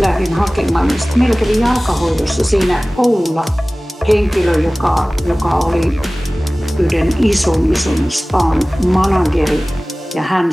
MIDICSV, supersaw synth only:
0, 0, Header, 1, 2, 480
1, 0, Start_track
1, 0, Key_signature, -1, "minor"
1, 0, Tempo, 428571
1, 46, Time_signature, 4, 2, 24, 8
1, 11499, End_track
2, 0, Start_track
2, 0, Title_t, "Supersaw synth"
2, 0, Program_c, 0, 81
2, 0, Note_on_c, 0, 50, 87
2, 0, Note_on_c, 0, 62, 78
2, 0, Note_on_c, 0, 65, 78
2, 0, Note_on_c, 0, 67, 94
2, 1921, Note_off_c, 0, 50, 0
2, 1921, Note_off_c, 0, 62, 0
2, 1922, Note_off_c, 0, 65, 0
2, 1947, Note_off_c, 0, 67, 0
2, 1967, Note_on_c, 0, 50, 85
2, 1967, Note_on_c, 0, 65, 77
2, 1967, Note_on_c, 0, 69, 92
2, 1968, Note_on_c, 0, 62, 77
2, 9627, Note_off_c, 0, 69, 0
2, 9646, Note_on_c, 0, 72, 92
2, 11499, Note_off_c, 0, 50, 0
2, 11499, Note_off_c, 0, 62, 0
2, 11499, Note_off_c, 0, 65, 0
2, 11499, Note_off_c, 0, 72, 0
2, 11499, End_track
0, 0, End_of_file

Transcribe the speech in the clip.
lähdin hakemaan. Ja sitten meillä kävi jalkahoidossa siinä koululla henkilö, joka, joka oli yhden ison, ison spaan manageri. Ja hän